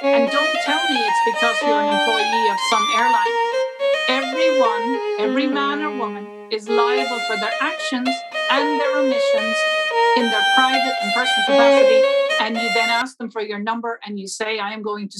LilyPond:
\new Staff \with { instrumentName = "Violin" } { \time 3/4 \key aes \major \tempo 4 = 112 des'8 ees''8 f''16 g''8 aes''16 bes''8 ees''8 | d'8 g''8 aes''16 bes''8 c'''16 d'''8 bes''8 | bes'8 c''8 des''16 ees''8 f''16 c''8 bes'8 | aes'8 c'8 aes4. r8 |
aes'8 f''4 ees''8 ees''8 f''8 | ees''8 bes'8 c''8 des''8 ees''4 | bes'8 g''4 f''8 f''8 g''8 | des'8 c''8 des''8 ees''8 f''4 | }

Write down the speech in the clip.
And don't tell me it's because you're an employee of some airline. Everyone, every man or woman is liable for their actions and their omissions in their private and personal capacity. And you then ask them for your number and you say, I am going to